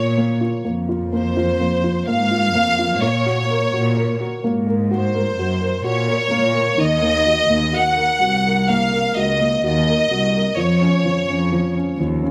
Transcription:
Already playing: A#2 A#3 F4 C#5
0.18 A#3
0.41 F4
0.65 F2 A#3
0.89 F4
1.13 A#3 C5
1.37 F4
1.60 A#3
1.84 F4
2.08 G#2 A#3 F5
2.31 F4
2.55 F2 A#3
2.79 F4
3.02 A#2 A#3 C#5
3.26 F#4
3.50 A#4
3.73 A#2 F#4
3.97 A#4
4.21 F#4
4.44 G#2 A#3
4.67 A#4
4.91 F#4 C5
5.15 A#4
5.36 F#2 F#4
5.61 A#4
5.84 A#2 F#4 C#5
6.08 A#4
6.31 A#2 A#3
6.54 A#4
6.78 D#2 D#3 D#5
7.02 A#3
7.26 F#4
7.49 D#2 A#3
7.73 F#4 F#5
7.97 A#4
8.20 C2 F#4
8.45 A#4
8.69 A#3 F5
8.93 A#4
9.16 C#2 F#4 D#5
9.40 A#3
9.62 D#2 F#4 D#5
9.87 A#4
10.10 C2 F#4
10.34 A#4
10.56 F2 F3 C#5
10.81 C#4
11.05 F3
11.27 F2 C#4
11.52 F3
11.76 C#4
11.99 D#2 F3
12.23 C#4

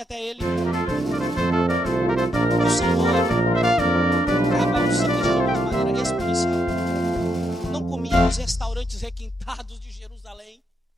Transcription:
0.40 F2 F3 A3 F4 A4 C5, concert bass drum, snare, crash
0.56 F3 A3 F4, snare
0.65 G4 A#4
0.72 F3 A3 F4 A4, snare
0.87 C2 D4 A4 C5, concert bass drum, snare
1.05 F3 A3 F4
1.11 A#4 D5
1.20 F3 A3 F4 A4 C5
1.36 F2 C4 A4 C5, concert bass drum, snare
1.52 F3 A3 F4 A4
1.68 F3 A3 F4 A#4 D5, snare
1.84 C2 F4 A4 C5, concert bass drum, snare
2.02 F3 A3 F4
2.08 G4 A#4
2.17 F3 A3 F4 A4 C5, snare
2.32 A#1 F3 A#3 D4 A#4 D5, concert bass drum, snare
2.49 F3 A#3 F4, snare
2.58 A#4 D5
2.64 F3 A#3 F4 G4 A#4, snare
2.79 F2 F4 G4 A#4, concert bass drum, snare
2.98 F3 A#3 F4
3.04 A#4 D5
3.12 F3 A#3 F4 A4 C5
3.29 A#1 F4 A#4 D5, concert bass drum, snare
3.45 F3 A#3 F4
3.54 C5 E5
3.61 F3 A#3 F4 D5 F5, snare
3.78 F2 D4 A#4 D5, concert bass drum, snare
3.94 F3 A#3 F4
4.11 F3 A#3 F4, snare
4.26 B1 F3 G3 D4 F4 B4 D5, concert bass drum, snare, crash
4.43 snare
4.51 A4 C5
4.58 G4 B4, snare
4.73 B1 G3 D4 F4 B4 D5, concert bass drum, snare
4.98 C5 E5
5.05 B4 D5
5.20 A3 C4 F4 A#4, concert bass drum, snare
5.24 C2 A3 D5
5.37 A4 C5
5.46 E5 G5
5.53 D5 F5, snare
5.70 C2 G3 A#3 C4 G4 C5 E5, concert bass drum, snare
5.93 A#4
5.98 C5 D5
6.03 E5, snare
6.17 F2 F3 A3 C4 F4 C5 F5, concert bass drum, snare
6.35 snare
6.52 snare
6.66 F2 A3, concert bass drum, snare
6.91 G3
7.00 F3
7.15 F2 A3, concert bass drum, snare
7.41 A#3
7.46 A3
7.64 F2 A3, concert bass drum, snare
7.80 F3
7.96 A#3
8.11 F2 F3 A3 C4 F4 F5, concert bass drum, snare, crash

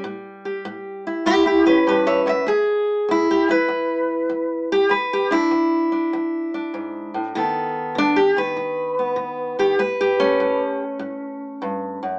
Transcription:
Already playing: G3
0.04 A2
0.45 G4
0.65 A2
1.07 E4
1.26 A2 E4 G4
1.46 E4 G4
1.66 C#4 G4 B4
1.87 G2 G4 B4
2.07 C#5 E5
2.26 F#2 C#5 E5
2.47 E2 G#4
3.09 E2 E4
3.31 G4
3.49 E4 B4
3.68 E2
4.29 E2
4.72 G4
4.89 E2 B4
5.13 G4
5.31 D4 E4
5.51 E2
5.92 D4
6.13 E2
6.54 D4
6.74 G#2
7.14 A2
7.35 B2 D#3 B3 A4
7.95 B2 D4
8.16 G4
8.36 D#3 B4
8.57 B2
8.99 B3
9.16 B2
9.59 D#3 G4
9.79 A2 B4
10.01 G4
10.20 A3 C#4
10.40 A2
10.99 A2
11.62 G2
12.03 F#2

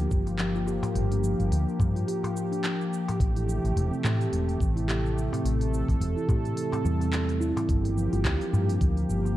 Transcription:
Already playing: F3 A#3 G4
0.11 G1, kick, cabasa
0.27 open hi-hat, darbuka tek, cabasa
0.39 F3, clap, open hi-hat, cabasa
0.55 F4, cabasa
0.67 G4, darbuka tek, cabasa
0.83 open hi-hat, darbuka ka, darbuka tek, darbuka dum, cabasa
0.95 G1, open hi-hat, cabasa
1.11 D4, open hi-hat, cabasa
1.24 F3, cabasa
1.40 G1, open hi-hat, cabasa
1.51 D2, open hi-hat, cabasa
1.69 cabasa
1.80 G2 F3, kick, darbuka ka, darbuka dum, cabasa
1.96 F4, open hi-hat, cabasa
2.08 G4, open hi-hat, cabasa
2.23 open hi-hat, darbuka ka, darbuka tek, darbuka dum, cabasa
2.37 cabasa
2.52 D4, open hi-hat, darbuka tek, cabasa
2.63 F3, clap, open hi-hat, cabasa
2.81 cabasa
2.93 cabasa
3.08 open hi-hat, darbuka tek, darbuka dum, cabasa
3.20 A1 C3 E3 A3, kick, open hi-hat, cabasa
3.35 E4, open hi-hat, cabasa
3.48 G4, cabasa
3.64 A1, open hi-hat, darbuka tek, cabasa
3.76 E1, open hi-hat, cabasa
3.91 C4, cabasa
4.04 A2 E3, clap, darbuka ka, darbuka dum, cabasa
4.21 open hi-hat, cabasa
4.32 E1, open hi-hat, cabasa
4.49 open hi-hat, cabasa
4.60 A1 E3, kick, cabasa
4.76 E4, open hi-hat, darbuka tek, cabasa
4.88 G4, clap, open hi-hat, cabasa
5.06 cabasa
5.17 darbuka tek, cabasa
5.32 C4, open hi-hat, darbuka ka, darbuka tek, darbuka dum, cabasa
5.44 A1 E3 A4, open hi-hat, cabasa
5.61 open hi-hat, cabasa
5.74 cabasa
5.88 A1, kick, open hi-hat, darbuka tek, cabasa
6.00 E1 E3, open hi-hat, cabasa
6.16 E4, cabasa
6.28 A2 G4, kick, darbuka ka, darbuka dum, cabasa
6.45 open hi-hat, cabasa
6.57 open hi-hat, cabasa
6.72 C4, open hi-hat, darbuka ka, darbuka tek, darbuka dum, cabasa
6.85 E2 G3, cabasa
7.00 C4, open hi-hat, darbuka tek, cabasa
7.13 clap, open hi-hat, cabasa
7.29 open hi-hat, cabasa
7.41 E4, cabasa
7.56 E3, open hi-hat, darbuka tek, darbuka dum, cabasa
7.69 G1 F3 A#3 G4, kick, open hi-hat, cabasa
7.85 open hi-hat, cabasa
7.97 F3, cabasa
8.13 G1 F4, open hi-hat, darbuka tek, cabasa
8.25 D2 G4, kick, clap, open hi-hat, cabasa
8.41 open hi-hat, cabasa
8.53 G2, darbuka dum, cabasa
8.69 D4, open hi-hat, cabasa
8.81 D2 F3, kick, open hi-hat, cabasa
8.97 open hi-hat, cabasa
9.09 G1, cabasa
9.25 darbuka tek, cabasa

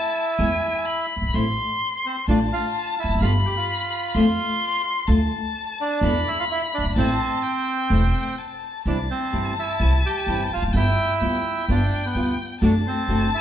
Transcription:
Already playing: E4 E5 A5
0.38 E2 B2 E3 G#3 B3 E4 G#5
0.85 B5
1.16 F#1
1.22 G1
1.28 G#1
1.33 A1 E3 A3 C4 E4 C6
2.06 C4 C5
2.28 A1 D3 A3 D4 F4 D5 A5
2.53 F4 F5
3.00 E4 E5
3.04 E1
3.09 F1
3.15 F#1
3.21 G1 B2 D3 G3 B3 F4 G4 F5 B5
3.46 G4 G5
3.57 F4 F5
4.14 F2 C3 F3 A3 C4 F4 C6
5.08 D2 D3 A3 D4 F4 A5
5.81 D4 D5
6.01 E2 B2 D3 G#3 B3 E4 B5
6.27 E4 E5
6.40 F4 F5
6.51 E4 E5
6.74 F#1 D4 D5
6.84 G1
6.90 G#1
6.96 A1 E3 A3 C4 E4 C5 A5
7.37 A5
7.43 G5
7.90 E1 E3 A3 C4 E4
8.38 A5
8.85 C2 C3 E3 G3 C4 D4 E4 D5 A5
9.10 C4 C5
9.32 G1 C3 E3 G3 C4 E4
9.59 E4 E5
9.80 C2 C3 E3 G3 C4 E4
10.06 G4 G5
10.27 G1 C3 E3 G3 C4 E4
10.46 G5
10.53 E1 F4 F5
10.62 F1
10.68 F#1
10.73 G1 G3 B3 E4 F4 E5 G5
11.21 D2 G3 B3 F4 G5
11.68 G1 G3 B3 D4 F4 D5
12.05 B3 B4
12.15 D2 G3 B3 F4
12.61 F#1 C3 F#3 A3 D4 F#4 D5 A5
12.87 C4 C5
13.08 F#1 C3 F#3 A3 D4 F#4
13.35 E4 E5

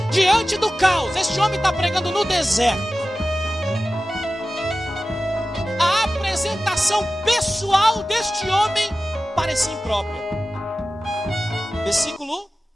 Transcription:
Already playing: A2 A4
0.00 A4
0.09 A3 C#4 E4 A4 C5, darbuka tek
0.33 E2 C#5, darbuka tek
0.43 C5
0.48 C5
0.55 A3 C#4 E4 A4 D#5, darbuka tek
0.69 darbuka tek
0.80 C#2 C#5, darbuka dum
1.02 G#3 C#4 C5, darbuka tek
1.07 E4 G#4 C5
1.14 A4
1.26 C#2 C5, darbuka tek
1.54 G#3 C#4 E4 G#4, darbuka tek
1.66 darbuka tek
1.74 E5, darbuka dum
1.78 F#2
1.86 C5
1.97 C#5, darbuka tek
2.02 A3 C#4 F#4 A4
2.22 C#2 D#5, darbuka tek
2.33 C#5
2.44 E5
2.48 A3 C#4 F#4 A4 E5, darbuka tek
2.62 darbuka tek
2.69 G#2 D#5, darbuka dum
2.85 darbuka tek
2.93 C#5, darbuka tek
2.98 G#3 C4 D#4 G#4
3.05 C5
3.09 darbuka tek
3.15 D#5
3.20 D#2, darbuka tek
3.33 darbuka tek
3.44 G#3 C4 D#4 G#4, darbuka tek
3.62 C#5
3.68 A2, darbuka dum
3.75 D#5
3.85 E5
3.92 A3 C#4 E4 A4, darbuka tek
4.10 F#5
4.15 D#2, darbuka tek
4.23 E5
4.39 A3 C#4 E4 A4, darbuka tek
4.45 D#5
4.51 darbuka tek
4.58 C#2 E5
4.64 darbuka dum
4.70 F#5
4.86 G#3 C#4 E4 G#4, darbuka tek
4.95 F#5
5.04 E5
5.08 G#1 E5, darbuka tek
5.33 G#3 C#4 E4 G#4, darbuka tek
5.46 darbuka tek
5.54 F#2 E5, darbuka dum
5.67 C5
5.80 A3 C#4 F#4 A4 C#5, darbuka tek
6.03 D#2 D#5, darbuka tek
6.16 C#5
6.25 A3 C#4 F#4 C#5, darbuka tek
6.30 A4
6.41 darbuka tek
6.51 G#2 D#5, darbuka dum
6.64 darbuka tek
6.76 G#3 C4 D#4 G#4, darbuka tek
7.00 D#2, darbuka tek
7.11 darbuka tek
7.23 G#3 C4 D#4 G#4, darbuka tek
7.36 darbuka tek
7.46 G#1, darbuka dum
7.59 darbuka tek
7.70 G#3 C4 D#4 G#4, darbuka tek
7.95 D#2, darbuka tek
8.18 G#3 C4 D#4 G#4 G#5, darbuka tek
8.41 G#1 F#5, darbuka dum
8.54 darbuka tek
8.66 G#3 C4 D#4 G#4 E5, darbuka tek
8.90 D#2 D#5, darbuka tek
9.13 G#3 C4 D#4 G#4 C#5, darbuka tek
9.36 G#1 C5, darbuka dum
9.48 darbuka tek
9.60 G#3 C4 D#4 G#4 A4, darbuka tek
9.84 D#2 G#4, darbuka tek
10.07 G#3 C4 D#4 G#4, darbuka tek
10.30 G#1, darbuka dum
10.43 darbuka tek
10.54 G#3 C4 D#4 G#4, darbuka tek
10.78 D#2, darbuka dum
10.90 darbuka dum
11.02 G#3 C4 D#4 G#4 G#5, darbuka tek
11.14 darbuka tek
11.25 A1, darbuka dum
11.31 F#5
11.37 darbuka tek
11.48 A3 C#4 E4, darbuka tek
11.52 A4 F#5
11.72 E2 E5, darbuka tek
11.95 A3 C#4 E4 A4 D#5, darbuka tek

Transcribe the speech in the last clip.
diante do caos. Este homem está pregando no deserto. A apresentação pessoal deste homem parecia imprópria. Versículo